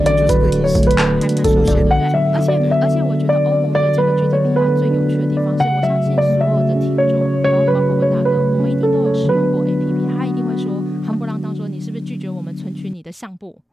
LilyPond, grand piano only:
\new Staff \with { instrumentName = "Grand piano" } { \time 4/4 \key b \minor \tempo 4 = 130 d''8 b'8. cis''8 b'4~ b'16 a'4 | fis''8 e''8. d''8 e''4~ e''16 d''4 | d''8 b'8. cis''8 b'2~ b'16 | fis''8 e''8. d''8 e''4~ e''16 cis''4 |
cis''8 b'8. cis''8 b'4~ b'16 a'4 | b'2. r4 | r1 | }